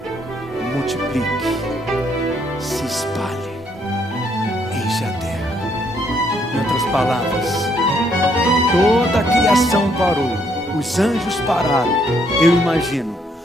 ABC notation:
X:1
M:2/4
L:1/16
Q:1/4=131
K:G
V:1 name="Violin section"
g e g e c d c d | g d g d c d c d | d4 d4 | d6 z f |
g3 b a2 f2 | g a2 f e2 d g | a3 c' b2 ^g2 | a b2 g f2 e f |
[K:Bm] g3 b ^a2 f2 | ^a b2 g f2 e z | f2 b2 a2 g2 | f6 z2 |
f g2 a b2 a2 | ^a2 c'2 f2 g2 |]
V:2 name="Violin section"
z4 d4 | B4 c4 | B4 A4 | B6 z f |
g3 b a2 f2 | g a2 f e2 d g | a3 c' b2 ^g2 | a b2 g f2 e f |
[K:Bm] g3 b ^a2 f2 | ^a b2 g f2 e z | f2 b2 a2 g2 | f6 z2 |
F G2 A B2 A2 | ^A2 c2 F2 G2 |]
V:3 name="Viola section"
[EG] [CE] [EG] [CE] [DA] [CF] [DA] [CF] | [DB] [B,G] [DB] [B,G] [DA] [CF] [DA] [CF] | [B,G]4 [CF]4 | [B,G]6 z2 |
G,3 B, A,2 F,2 | G, A,2 F, E,2 D, G, | [CE] [CE] [A,C] [CE] [D^G] [B,D] [DG] [DG] | [Ec] [Ec] [CA] [Ec] [Ec] [CA] [Ec] [Ec] |
[K:Bm] [EB] [EB] [B,G] [EB] [Cc] [^A,^A] [Cc] [Cc] | [C^A] [CA] [^A,F] [CA] [CA] [A,F] [CA] [CA] | [DB] [DB] [B,F] [DB] [Cc] [G,G] [Cc] [Cc] | [DB] [DB] [B,F] [DB] [C^A] [^A,F] [CA] [CA] |
[DF]2 [DF]2 [DF]2 [DF]2 | [EF]2 [EF]2 [EF]2 [EF]2 |]
V:4 name="Cello section" clef=bass
A2 G2 F4 | d2 B2 E2 F2 | G2 E2 D3 F | G4 z3 F, |
G,3 B, A,2 F,2 | G, A,2 F, E,2 D, G, | A,3 C B,2 ^G,2 | A, B,2 G, F,2 E, F, |
[K:Bm] G,3 B, ^A,2 F,2 | ^A, B,2 G, F,2 E, z | F,2 B,2 A,2 G,2 | F,6 z2 |
B,,2 B,,2 B,,2 B,,2 | B,,2 B,,2 B,,2 B,,2 |]
V:5 name="Double bass section" clef=bass
E,,,4 F,,,4 | G,,,4 A,,,4 | B,,,4 D,,4 | G,,6 z2 |
G,,3 B,, A,,2 F,,2 | G,, A,,2 F,, E,,2 D,, G,, | A,,, A,,, A,,, A,,, B,,, B,,, B,,, B,,, | A,,, A,,, A,,, A,,, A,,, A,,, A,,, A,,, |
[K:Bm] G,,, G,,, G,,, G,,, F,,, F,,, F,,, F,,, | E,, E,, E,, E,, E,, E,, E,, E,, | D,, D,, D,, D,, E,, E,, E,, E,, | F,, F,, F,, F,, F,, F,, F,, F,, |
B,,,2 B,,,2 B,,,2 B,,,2 | B,,,2 B,,,2 B,,,2 B,,,2 |]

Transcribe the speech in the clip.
Multiplique se espalhe, enche a terra. Em outras palavras, toda a criação parou, os anjos pararam, eu imagino,